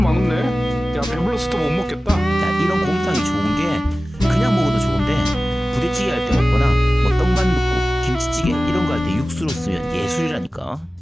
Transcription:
0, 0, Header, 1, 5, 480
1, 0, Start_track
1, 0, Tempo, 1056338
1, 948, Time_signature, 4, 2, 24, 8
1, 4756, End_track
2, 0, Start_track
2, 0, Title_t, "Hollow-body jazz guitar"
2, 0, Program_c, 0, 26
2, 0, Note_on_c, 0, 57, 37
2, 35, Note_on_c, 0, 63, 36
2, 947, Note_off_c, 0, 57, 0
2, 950, Note_on_c, 0, 55, 37
2, 951, Note_on_c, 0, 62, 40
2, 971, Note_off_c, 0, 63, 0
2, 1906, Note_off_c, 0, 55, 0
2, 1912, Note_on_c, 0, 55, 27
2, 1916, Note_off_c, 0, 62, 0
2, 1922, Note_on_c, 0, 62, 30
2, 1928, Note_on_c, 0, 66, 33
2, 2869, Note_off_c, 0, 55, 0
2, 2872, Note_on_c, 0, 59, 38
2, 2874, Note_off_c, 0, 62, 0
2, 2877, Note_off_c, 0, 66, 0
2, 2880, Note_on_c, 0, 62, 42
2, 2897, Note_on_c, 0, 73, 44
2, 3830, Note_off_c, 0, 59, 0
2, 3832, Note_on_c, 0, 52, 34
2, 3833, Note_off_c, 0, 62, 0
2, 3842, Note_off_c, 0, 73, 0
2, 3849, Note_on_c, 0, 59, 39
2, 3861, Note_on_c, 0, 62, 39
2, 3880, Note_on_c, 0, 68, 39
2, 4756, Note_off_c, 0, 52, 0
2, 4756, Note_off_c, 0, 59, 0
2, 4756, Note_off_c, 0, 62, 0
2, 4756, Note_off_c, 0, 68, 0
2, 4756, End_track
3, 0, Start_track
3, 0, Title_t, "Tenor saxophone"
3, 0, Program_c, 1, 66
3, 12, Note_on_c, 1, 59, 66
3, 462, Note_off_c, 1, 59, 0
3, 487, Note_on_c, 1, 59, 73
3, 939, Note_off_c, 1, 59, 0
3, 981, Note_on_c, 1, 67, 75
3, 1293, Note_on_c, 1, 66, 66
3, 1300, Note_off_c, 1, 67, 0
3, 1445, Note_on_c, 1, 62, 71
3, 1452, Note_off_c, 1, 66, 0
3, 1833, Note_off_c, 1, 62, 0
3, 1929, Note_on_c, 1, 64, 78
3, 2267, Note_on_c, 1, 62, 70
3, 2274, Note_off_c, 1, 64, 0
3, 2428, Note_on_c, 1, 59, 73
3, 2435, Note_off_c, 1, 62, 0
3, 2908, Note_on_c, 1, 68, 75
3, 2915, Note_off_c, 1, 59, 0
3, 3230, Note_on_c, 1, 66, 78
3, 3237, Note_off_c, 1, 68, 0
3, 3704, Note_on_c, 1, 64, 64
3, 3711, Note_off_c, 1, 66, 0
3, 3847, Note_off_c, 1, 64, 0
3, 3869, Note_on_c, 1, 62, 65
3, 4227, Note_off_c, 1, 62, 0
3, 4339, Note_on_c, 1, 59, 66
3, 4756, Note_off_c, 1, 59, 0
3, 4756, End_track
4, 0, Start_track
4, 0, Title_t, "Upright bass"
4, 0, Program_c, 2, 32
4, 0, Note_on_c, 2, 35, 53
4, 929, Note_off_c, 2, 35, 0
4, 947, Note_on_c, 2, 40, 65
4, 1726, Note_off_c, 2, 40, 0
4, 1746, Note_on_c, 2, 39, 51
4, 1897, Note_off_c, 2, 39, 0
4, 1906, Note_on_c, 2, 35, 63
4, 2848, Note_off_c, 2, 35, 0
4, 2865, Note_on_c, 2, 35, 69
4, 3808, Note_off_c, 2, 35, 0
4, 3834, Note_on_c, 2, 40, 54
4, 4756, Note_off_c, 2, 40, 0
4, 4756, End_track
5, 0, Start_track
5, 0, Title_t, "Drums"
5, 464, Note_on_c, 9, 25, 29
5, 464, Note_on_c, 9, 38, 31
5, 464, Note_on_c, 9, 44, 43
5, 509, Note_off_c, 9, 38, 0
5, 509, Note_off_c, 9, 44, 0
5, 945, Note_off_c, 9, 25, 0
5, 945, Note_on_c, 9, 25, 27
5, 945, Note_on_c, 9, 38, 19
5, 991, Note_off_c, 9, 38, 0
5, 1426, Note_off_c, 9, 25, 0
5, 1426, Note_on_c, 9, 25, 28
5, 1426, Note_on_c, 9, 38, 35
5, 1426, Note_on_c, 9, 44, 46
5, 1472, Note_off_c, 9, 38, 0
5, 1472, Note_off_c, 9, 44, 0
5, 1909, Note_off_c, 9, 25, 0
5, 1909, Note_on_c, 9, 25, 30
5, 1909, Note_on_c, 9, 38, 21
5, 1954, Note_off_c, 9, 38, 0
5, 2385, Note_off_c, 9, 25, 0
5, 2385, Note_on_c, 9, 25, 26
5, 2385, Note_on_c, 9, 38, 31
5, 2385, Note_on_c, 9, 44, 38
5, 2431, Note_off_c, 9, 38, 0
5, 2431, Note_off_c, 9, 44, 0
5, 2702, Note_on_c, 9, 38, 21
5, 2748, Note_off_c, 9, 38, 0
5, 2868, Note_off_c, 9, 25, 0
5, 2868, Note_on_c, 9, 25, 29
5, 2868, Note_on_c, 9, 38, 20
5, 2913, Note_off_c, 9, 38, 0
5, 3343, Note_off_c, 9, 25, 0
5, 3343, Note_on_c, 9, 25, 24
5, 3343, Note_on_c, 9, 38, 34
5, 3343, Note_on_c, 9, 44, 42
5, 3388, Note_off_c, 9, 38, 0
5, 3388, Note_off_c, 9, 44, 0
5, 3825, Note_off_c, 9, 25, 0
5, 3825, Note_on_c, 9, 25, 30
5, 4308, Note_off_c, 9, 25, 0
5, 4308, Note_on_c, 9, 25, 25
5, 4308, Note_on_c, 9, 38, 32
5, 4308, Note_on_c, 9, 44, 37
5, 4353, Note_off_c, 9, 38, 0
5, 4353, Note_off_c, 9, 44, 0
5, 4756, Note_off_c, 9, 25, 0
5, 4756, End_track
0, 0, End_of_file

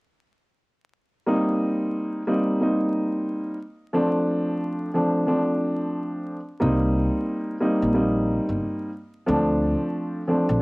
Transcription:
0, 0, Header, 1, 3, 480
1, 0, Start_track
1, 0, Tempo, 666667
1, 919, Time_signature, 4, 2, 24, 8
1, 7643, End_track
2, 0, Start_track
2, 0, Title_t, "Grand piano"
2, 0, Program_c, 0, 0
2, 910, Note_on_c, 0, 55, 86
2, 914, Note_on_c, 0, 58, 85
2, 918, Note_on_c, 0, 60, 83
2, 921, Note_on_c, 0, 63, 101
2, 1590, Note_off_c, 0, 55, 0
2, 1592, Note_off_c, 0, 58, 0
2, 1594, Note_off_c, 0, 60, 0
2, 1596, Note_off_c, 0, 63, 0
2, 1635, Note_on_c, 0, 55, 93
2, 1639, Note_on_c, 0, 58, 78
2, 1642, Note_on_c, 0, 60, 78
2, 1646, Note_on_c, 0, 63, 94
2, 1862, Note_off_c, 0, 55, 0
2, 1864, Note_off_c, 0, 58, 0
2, 1866, Note_off_c, 0, 60, 0
2, 1868, Note_off_c, 0, 63, 0
2, 1878, Note_on_c, 0, 55, 81
2, 1882, Note_on_c, 0, 58, 74
2, 1886, Note_on_c, 0, 60, 76
2, 1889, Note_on_c, 0, 63, 92
2, 2555, Note_off_c, 0, 55, 0
2, 2556, Note_off_c, 0, 58, 0
2, 2558, Note_off_c, 0, 60, 0
2, 2560, Note_off_c, 0, 63, 0
2, 2829, Note_on_c, 0, 53, 91
2, 2833, Note_on_c, 0, 57, 92
2, 2836, Note_on_c, 0, 60, 81
2, 2840, Note_on_c, 0, 62, 106
2, 3510, Note_off_c, 0, 53, 0
2, 3512, Note_off_c, 0, 57, 0
2, 3513, Note_off_c, 0, 60, 0
2, 3515, Note_off_c, 0, 62, 0
2, 3557, Note_on_c, 0, 53, 87
2, 3561, Note_on_c, 0, 57, 84
2, 3564, Note_on_c, 0, 60, 84
2, 3568, Note_on_c, 0, 62, 97
2, 3780, Note_off_c, 0, 53, 0
2, 3784, Note_off_c, 0, 57, 0
2, 3787, Note_off_c, 0, 60, 0
2, 3789, Note_off_c, 0, 62, 0
2, 3791, Note_on_c, 0, 53, 83
2, 3795, Note_on_c, 0, 57, 81
2, 3798, Note_on_c, 0, 60, 82
2, 3802, Note_on_c, 0, 62, 99
2, 4580, Note_off_c, 0, 53, 0
2, 4582, Note_off_c, 0, 57, 0
2, 4584, Note_off_c, 0, 60, 0
2, 4585, Note_off_c, 0, 62, 0
2, 4751, Note_on_c, 0, 55, 89
2, 4755, Note_on_c, 0, 58, 86
2, 4759, Note_on_c, 0, 60, 82
2, 4762, Note_on_c, 0, 63, 98
2, 5431, Note_off_c, 0, 55, 0
2, 5433, Note_off_c, 0, 58, 0
2, 5435, Note_off_c, 0, 60, 0
2, 5436, Note_off_c, 0, 63, 0
2, 5475, Note_on_c, 0, 55, 91
2, 5478, Note_on_c, 0, 58, 79
2, 5482, Note_on_c, 0, 60, 77
2, 5486, Note_on_c, 0, 63, 93
2, 5702, Note_off_c, 0, 55, 0
2, 5704, Note_off_c, 0, 58, 0
2, 5705, Note_off_c, 0, 60, 0
2, 5707, Note_off_c, 0, 63, 0
2, 5718, Note_on_c, 0, 55, 86
2, 5722, Note_on_c, 0, 58, 76
2, 5725, Note_on_c, 0, 60, 74
2, 5729, Note_on_c, 0, 63, 91
2, 6394, Note_off_c, 0, 55, 0
2, 6396, Note_off_c, 0, 58, 0
2, 6398, Note_off_c, 0, 60, 0
2, 6400, Note_off_c, 0, 63, 0
2, 6670, Note_on_c, 0, 53, 94
2, 6673, Note_on_c, 0, 57, 90
2, 6677, Note_on_c, 0, 60, 83
2, 6680, Note_on_c, 0, 62, 103
2, 7350, Note_off_c, 0, 53, 0
2, 7352, Note_off_c, 0, 57, 0
2, 7354, Note_off_c, 0, 60, 0
2, 7355, Note_off_c, 0, 62, 0
2, 7398, Note_on_c, 0, 53, 87
2, 7401, Note_on_c, 0, 57, 82
2, 7405, Note_on_c, 0, 60, 84
2, 7408, Note_on_c, 0, 62, 96
2, 7620, Note_off_c, 0, 53, 0
2, 7624, Note_off_c, 0, 57, 0
2, 7627, Note_off_c, 0, 60, 0
2, 7629, Note_off_c, 0, 62, 0
2, 7643, End_track
3, 0, Start_track
3, 0, Title_t, "Upright bass"
3, 0, Program_c, 1, 32
3, 4764, Note_on_c, 1, 36, 96
3, 5087, Note_off_c, 1, 36, 0
3, 5632, Note_on_c, 1, 34, 89
3, 6032, Note_off_c, 1, 34, 0
3, 6112, Note_on_c, 1, 31, 83
3, 6186, Note_off_c, 1, 31, 0
3, 6684, Note_on_c, 1, 38, 100
3, 7006, Note_off_c, 1, 38, 0
3, 7552, Note_on_c, 1, 34, 95
3, 7643, Note_off_c, 1, 34, 0
3, 7643, End_track
0, 0, End_of_file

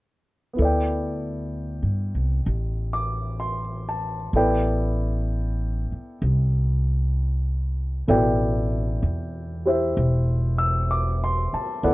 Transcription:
0, 0, Header, 1, 4, 480
1, 0, Start_track
1, 0, Tempo, 936037
1, 300, Time_signature, 4, 2, 24, 8
1, 6119, End_track
2, 0, Start_track
2, 0, Title_t, "Grand piano"
2, 0, Program_c, 0, 0
2, 274, Note_on_c, 0, 59, 35
2, 290, Note_on_c, 0, 64, 32
2, 302, Note_on_c, 0, 69, 36
2, 319, Note_on_c, 0, 74, 35
2, 332, Note_on_c, 0, 79, 39
2, 401, Control_c, 0, 64, 127
2, 1504, Note_on_c, 0, 86, 34
2, 1742, Note_on_c, 0, 84, 34
2, 1844, Note_off_c, 0, 86, 0
2, 1993, Note_on_c, 0, 81, 35
2, 2127, Note_off_c, 0, 84, 0
2, 2213, Note_off_c, 0, 59, 0
2, 2221, Note_off_c, 0, 64, 0
2, 2227, Note_off_c, 0, 69, 0
2, 2231, Note_off_c, 0, 74, 0
2, 2231, Note_off_c, 0, 79, 0
2, 2233, Control_c, 0, 64, 0
2, 2233, Note_on_c, 0, 59, 43
2, 2233, Note_on_c, 0, 64, 36
2, 2235, Note_on_c, 0, 69, 40
2, 2238, Note_on_c, 0, 74, 37
2, 2239, Note_on_c, 0, 79, 46
2, 2319, Control_c, 0, 64, 127
2, 2329, Note_off_c, 0, 81, 0
2, 4136, Note_off_c, 0, 64, 0
2, 4138, Note_off_c, 0, 69, 0
2, 4142, Note_on_c, 0, 47, 41
2, 4143, Note_on_c, 0, 64, 38
2, 4144, Note_off_c, 0, 74, 0
2, 4146, Note_off_c, 0, 79, 0
2, 4146, Note_on_c, 0, 69, 40
2, 4148, Note_off_c, 0, 59, 0
2, 4152, Note_on_c, 0, 74, 36
2, 4154, Note_on_c, 0, 79, 47
2, 4943, Note_off_c, 0, 64, 0
2, 4951, Note_on_c, 0, 64, 33
2, 4952, Note_on_c, 0, 67, 29
2, 4958, Note_on_c, 0, 72, 32
2, 4967, Note_on_c, 0, 76, 35
2, 5427, Note_on_c, 0, 88, 34
2, 5593, Note_on_c, 0, 86, 37
2, 5675, Note_off_c, 0, 88, 0
2, 5762, Note_on_c, 0, 84, 42
2, 5894, Note_off_c, 0, 86, 0
2, 5917, Note_on_c, 0, 81, 39
2, 6003, Note_off_c, 0, 84, 0
2, 6061, Note_off_c, 0, 47, 0
2, 6062, Note_off_c, 0, 64, 0
2, 6063, Note_off_c, 0, 69, 0
2, 6064, Note_off_c, 0, 67, 0
2, 6065, Note_off_c, 0, 74, 0
2, 6067, Note_off_c, 0, 72, 0
2, 6067, Note_off_c, 0, 79, 0
2, 6069, Control_c, 0, 64, 0
2, 6070, Note_on_c, 0, 59, 42
2, 6070, Note_on_c, 0, 64, 39
2, 6072, Note_off_c, 0, 76, 0
2, 6073, Note_on_c, 0, 74, 39
2, 6074, Note_on_c, 0, 78, 44
2, 6077, Note_on_c, 0, 69, 38
2, 6119, Note_off_c, 0, 59, 0
2, 6119, Note_off_c, 0, 64, 0
2, 6119, Note_off_c, 0, 69, 0
2, 6119, Note_off_c, 0, 74, 0
2, 6119, Note_off_c, 0, 78, 0
2, 6119, Note_off_c, 0, 81, 0
2, 6119, End_track
3, 0, Start_track
3, 0, Title_t, "Upright bass"
3, 0, Program_c, 1, 32
3, 300, Note_on_c, 1, 38, 62
3, 923, Note_off_c, 1, 38, 0
3, 936, Note_on_c, 1, 43, 43
3, 1089, Note_off_c, 1, 43, 0
3, 1101, Note_on_c, 1, 36, 43
3, 1252, Note_off_c, 1, 36, 0
3, 1263, Note_on_c, 1, 33, 61
3, 2205, Note_off_c, 1, 33, 0
3, 2221, Note_on_c, 1, 33, 63
3, 3010, Note_off_c, 1, 33, 0
3, 3188, Note_on_c, 1, 36, 61
3, 4125, Note_off_c, 1, 36, 0
3, 4145, Note_on_c, 1, 33, 68
3, 4604, Note_off_c, 1, 33, 0
3, 4628, Note_on_c, 1, 40, 53
3, 5085, Note_off_c, 1, 40, 0
3, 5112, Note_on_c, 1, 28, 65
3, 5893, Note_off_c, 1, 28, 0
3, 6068, Note_on_c, 1, 38, 62
3, 6119, Note_off_c, 1, 38, 0
3, 6119, End_track
4, 0, Start_track
4, 0, Title_t, "Muted upright bass strokes"
4, 3036, Note_on_c, 9, 29, 28
4, 3087, Note_off_c, 9, 29, 0
4, 5912, Note_on_c, 9, 29, 28
4, 5964, Note_off_c, 9, 29, 0
4, 6119, End_track
0, 0, End_of_file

